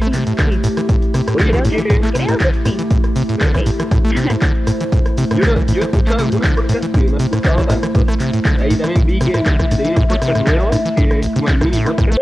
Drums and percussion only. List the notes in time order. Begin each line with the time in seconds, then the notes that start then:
0.02 cross-stick, closed hi-hat, cabasa
0.13 clap, open hi-hat, cabasa
0.27 closed hi-hat, cabasa
0.39 kick, cross-stick, clap, closed hi-hat, cabasa
0.52 closed hi-hat, cabasa
0.64 open hi-hat, cabasa
0.77 cross-stick, closed hi-hat, cabasa
0.89 kick, closed hi-hat, cabasa
1.02 closed hi-hat, cabasa
1.14 cross-stick, open hi-hat, cabasa
1.28 cross-stick, closed hi-hat, cabasa
1.39 kick, clap, closed hi-hat, cabasa
1.53 kick, cross-stick, closed hi-hat, cabasa
1.65 open hi-hat, cabasa
1.78 closed hi-hat, cabasa
1.90 kick, cross-stick, closed hi-hat, cabasa
2.03 clap, closed hi-hat, cabasa
2.15 cross-stick, open hi-hat, cabasa
2.28 cross-stick, closed hi-hat, cabasa
2.40 kick, clap, closed hi-hat, cabasa
2.54 closed hi-hat, cabasa
2.65 cross-stick, open hi-hat, cabasa
2.79 closed hi-hat, cabasa
2.91 kick, closed hi-hat, cabasa
3.04 cross-stick, closed hi-hat, cabasa
3.16 open hi-hat, cabasa
3.29 closed hi-hat, cabasa
3.41 kick, cross-stick, clap, closed hi-hat, cabasa
3.55 kick, cross-stick, closed hi-hat, cabasa
3.66 open hi-hat, cabasa
3.80 cross-stick, closed hi-hat, cabasa
3.91 kick, cross-stick, closed hi-hat, cabasa
4.05 closed hi-hat, cabasa
4.17 clap, open hi-hat, cabasa
4.30 cross-stick, closed hi-hat, cabasa
4.42 kick, clap, closed hi-hat, cabasa
4.55 closed hi-hat, cabasa
4.67 cross-stick, open hi-hat, cabasa
4.81 closed hi-hat, cabasa
4.92 kick, closed hi-hat, cabasa
5.06 cross-stick, closed hi-hat, cabasa
5.18 open hi-hat, cabasa
5.31 cross-stick, closed hi-hat, cabasa
5.43 kick, cross-stick, clap, closed hi-hat, cabasa
5.56 kick, closed hi-hat, cabasa
5.68 open hi-hat, cabasa
5.81 cross-stick, closed hi-hat, cabasa
5.93 kick, closed hi-hat, cabasa
6.07 clap, closed hi-hat, cabasa
6.18 cross-stick, open hi-hat, cabasa
6.32 closed hi-hat, cabasa
6.44 kick, clap, closed hi-hat, cabasa
6.57 cross-stick, closed hi-hat, cabasa
6.69 open hi-hat, cabasa
6.82 closed hi-hat, cabasa
6.94 kick, cross-stick, closed hi-hat, cabasa
7.08 closed hi-hat, cabasa
7.19 open hi-hat, cabasa
7.33 cross-stick, closed hi-hat, cabasa
7.44 kick, clap, closed hi-hat, cabasa
7.58 kick, cross-stick, closed hi-hat, cabasa
7.70 cross-stick, open hi-hat, cabasa
7.83 cross-stick, closed hi-hat, cabasa
7.95 kick, closed hi-hat, cabasa
8.08 cross-stick, closed hi-hat, cabasa
8.20 clap, open hi-hat, cabasa
8.34 closed hi-hat, cabasa
8.45 kick, cross-stick, clap, closed hi-hat, cabasa
8.59 closed hi-hat, cabasa
8.71 open hi-hat, cabasa
8.84 cross-stick, closed hi-hat, cabasa
8.96 kick, closed hi-hat, cabasa
9.09 closed hi-hat, cabasa
9.21 cross-stick, open hi-hat, cabasa
9.34 cross-stick, closed hi-hat, cabasa
9.46 kick, clap, closed hi-hat, cabasa
9.59 kick, cross-stick, closed hi-hat, cabasa
9.71 open hi-hat, cabasa
9.85 closed hi-hat, cabasa
9.96 kick, cross-stick, closed hi-hat, cabasa
10.10 clap, closed hi-hat, cabasa
10.22 cross-stick, open hi-hat, cabasa
10.35 cross-stick, closed hi-hat, cabasa
10.47 kick, clap, closed hi-hat, cabasa
10.60 closed hi-hat, cabasa
10.72 cross-stick, open hi-hat, cabasa
10.86 closed hi-hat, cabasa
10.97 kick, closed hi-hat, cabasa
11.11 cross-stick, closed hi-hat, cabasa
11.23 open hi-hat, cabasa
11.36 closed hi-hat, cabasa
11.48 kick, cross-stick, clap, closed hi-hat, cabasa
11.61 kick, cross-stick, closed hi-hat, cabasa
11.73 open hi-hat, cabasa
11.86 cross-stick, closed hi-hat, cabasa
11.98 kick, cross-stick, closed hi-hat, cabasa
12.12 closed hi-hat, cabasa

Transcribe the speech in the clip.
sí, sí. Oye, creo, que, creo que sí. ¿Sí? sí. Yo, no, yo he escuchado algunos podcasts tuyos, no he escuchado tantos. Ahí también vi que se te viene un podcast nuevo, que es como el mini podcast